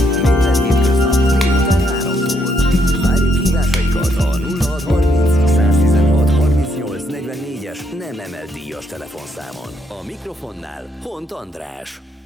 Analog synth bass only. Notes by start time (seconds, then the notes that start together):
0.24 C2
0.71 C2
1.12 C2
1.70 F2
2.58 F1
3.04 F1
3.45 F1
4.90 D2